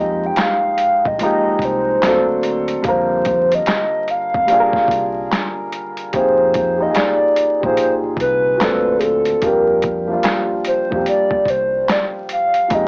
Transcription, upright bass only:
Already playing: F2
1.06 A#1
1.46 muted upright bass stroke
1.59 C2
2.03 D2
2.85 F2
4.35 F2
4.73 muted upright bass stroke
4.88 C2
6.14 F2
7.64 A#1
8.04 muted upright bass stroke
8.17 C2
8.61 D2
9.43 F2
10.92 F2
11.31 muted upright bass stroke
11.46 C2
12.71 F2

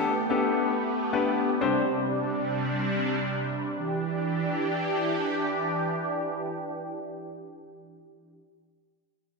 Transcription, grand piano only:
Already playing: B3 D4 G4 A4
0.30 B3 D4 G4 A4
1.13 B3 D4 G4 B4
1.61 C4 D4 G4 C5

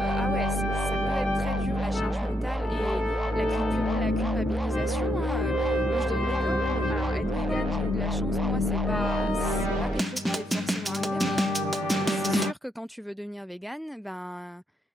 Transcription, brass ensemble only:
Already playing: G4 D5 G5
0.54 G4 D5 G5
1.24 G4 D5 G5
1.93 A3 D#4 A4
2.54 A3 D#4 A4
3.32 A3 D#4 A4
4.70 C4 G4 C5
5.31 C4 G4 C5
6.09 C4 G4 C5
6.79 C4 G4 C5
7.48 D#4 A#4 D#5
8.87 D#4 A#4 D#5
10.25 G3 D4 G4
10.86 G3 D4 G4
11.64 G3 D4 G4
12.33 G3 D4 G4

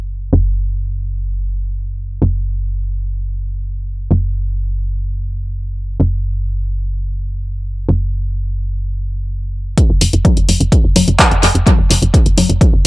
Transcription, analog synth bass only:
Already playing: F#1
0.33 F#1
2.22 F#1
4.11 F#1
6.00 F#1
7.89 F#1
9.90 F#1
10.01 F#1
10.13 F#1
10.37 F#1
10.49 F#1
10.60 F#1
10.84 F#1
10.96 F#1
11.08 F#1
11.31 F#1
11.43 F#1
11.55 F#1
11.78 F#1
11.90 F#1
12.02 F#1
12.26 F#1
12.38 F#1
12.49 F#1
12.73 F#1

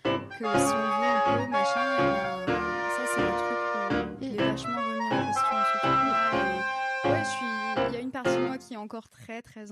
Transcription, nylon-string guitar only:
0.05 C3 E3 G3 C4 E4
0.53 C#3 F3 G#3 C#4 F4
1.25 C#3 F3 G#3 C#4 F4
1.98 C#3 F3 G#3 C#4 F4
2.47 D3 A#3 D4 F4
3.18 D3 A#3 D4 F4
3.90 D3 A#3 D4 F4
4.38 C3 E3 G3 C4 E4
5.10 C3 E3 G3 C4 E4
5.83 C3 E3 G3 C4 E4
6.32 C#3 F3 G#3 C#4 F4
7.04 C#3 F3 G#3 C#4 F4
7.76 C3 E3 A#3 C4 E4
8.24 F2 C3 F3 A3 C4 F4

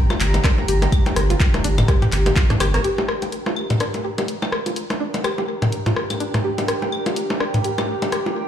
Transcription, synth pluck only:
0.10 F4
0.44 D4
0.68 G4
0.82 G4
1.06 G5
1.30 F4
1.64 D4
1.88 G4
2.02 G4
2.26 G4
2.36 F4
2.50 D4
2.60 G4
2.74 A#4
2.84 G4
2.98 G4
3.22 G5
3.46 F4
3.80 D4
4.04 G4
4.18 G4
4.42 G5
4.66 F4
5.00 D4
5.24 G4
5.38 G4
5.62 G5
5.86 F4
6.20 D4
6.44 G4
6.58 G4
6.82 G5
7.06 F4
7.40 D4
7.64 G4
7.78 G4
8.02 G5
8.26 F4

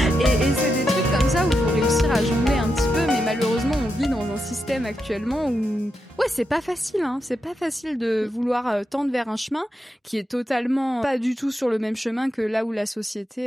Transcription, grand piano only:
Already playing: C#5
0.24 D#5
0.56 C5
0.87 C#5
1.19 C5
1.50 A#4
1.82 A#4
2.45 G#4
2.77 A#4
3.08 F#5
4.03 F5
4.98 C#5
5.30 C5
6.24 A#4

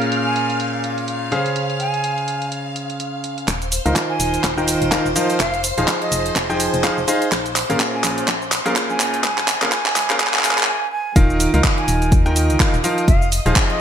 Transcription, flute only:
0.26 G#5
1.80 G#5
4.10 G#5
5.40 F5
6.01 D#5
7.94 G#5
8.90 G#5
9.24 G#5
9.72 G#5
10.20 G#5
10.44 G#5
10.68 G#5
10.92 G#5
11.78 G#5
13.08 F5
13.70 D#5

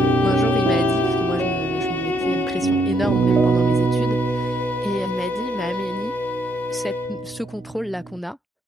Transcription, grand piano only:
Already playing: B1 F#2 C#4 E4 F#4 C#5
0.31 C#4
0.66 E4
1.02 F#4
1.39 C#5
1.80 F#4
2.21 C#4
2.62 F#2
3.01 B1
3.08 B2
3.16 B3
3.22 D#4
3.30 F#4
3.36 D#5

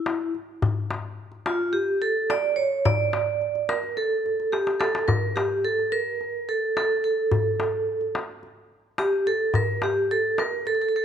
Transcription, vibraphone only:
Already playing: E4
1.47 F4
1.73 G4
2.02 A4
2.30 D5
2.56 C#5
2.85 D5
3.69 A#4
3.97 A4
4.52 G4
4.80 A4
5.08 A#4
5.36 G4
5.65 A4
5.92 A#4
6.49 A4
6.77 A4
7.04 A4
8.99 G4
9.27 A4
9.55 A#4
9.83 G4
10.11 A4
10.39 A#4
10.67 A4
10.75 A4
10.82 A4
10.89 A4
10.96 A4

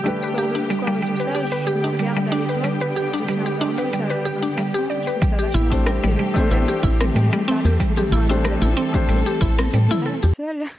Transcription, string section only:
Already playing: G4
0.05 D3 G3 B3
5.21 E3 A3 C4 G4
7.80 A4

